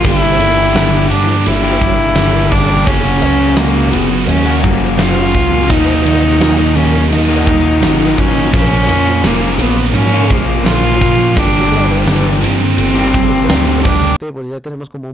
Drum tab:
CC |x-------|--------|x-------|--------|
RD |-xxxxxxx|xxxxxxxx|-xxxxxxx|xxxxxxxx|
SD |--o---o-|--o---o-|--o---o-|--o---o-|
BD |o----o-o|o----o-o|o----o-o|o----o-o|

CC |x-------|
RD |-xxxxxxx|
SD |--o---o-|
BD |o----o-o|